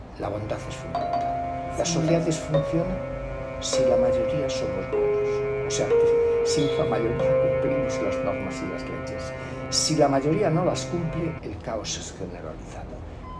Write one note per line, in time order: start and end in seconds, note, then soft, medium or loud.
0.22 11.39 C3 soft
0.95 1.03 F5 medium
1.01 1.10 D#5 medium
1.13 2.10 F5 medium
2.08 2.56 D#5 medium
2.54 3.75 C#5 medium
3.73 4.95 C5 medium
4.93 5.92 G#4 medium
5.90 7.25 A#4 medium
7.19 10.61 C5 medium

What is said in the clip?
la bondad es fundamental. Las Sí. sociedades funcionan si la mayoría somos buenos. O sea, si la mayoría cumplimos las normas y las leyes, si la mayoría no las cumple, el caos es generalizado.